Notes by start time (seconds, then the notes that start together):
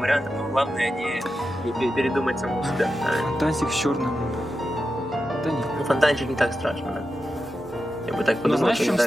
Already playing: G#1 G#2 B3 C#4 G#4 D#5 F5
0.13 B3 C#4 G#4
0.30 G#1 G#2 C#5
0.49 B3 C#4 G#4
0.65 F#1 F#2 G#5
0.84 A#3 C#4 A#4 F#5
1.04 F#1 F#2 D#6
1.22 A#3 C#4 A#4 C#6
1.39 F#1 F#2 B5
1.58 A#3 C#4 A#4
1.75 D#1 D#2 A#5
1.95 F#3 D#4 A#4
2.09 D#1 D#2 G#5
2.33 F#3 D#4 A#4
2.47 D#1 D#2 F#5
2.68 F#3 D#4 A#4
2.84 D#1 D#2 G5
3.01 G3 C4 A#4 A#5
3.20 D#1 D#2 C6
3.44 G3 C4 A#4
3.62 D#1 D#2 D6
3.84 G3 C4 A#4
4.00 D#1 D#2 C6
4.20 F3 C4 A4
4.39 D#1 D#2
4.59 F3 C4 A4 A#5
4.77 D#1 D#2 A5
4.97 F3 C4 A4
5.12 D1 D2 F5
5.30 F3 D4 A#4 D5
5.49 D1 D2 A#5
5.69 F3 D4 A#4 A5
5.93 D#1 D#2 G5
6.16 D#3 C4 A#4
6.37 F1 F2 G5
6.62 D3 D4 A#4
6.85 F1 F2 F5
7.11 D3 D4 A#4
7.32 F1 F2
7.53 F3 C4 A4
7.72 A#1 F4 A#4
8.13 F3 A#3 D4 D5 G5
8.53 F3 A#3 D4 D5 F5
8.91 D#2 A#4 D#5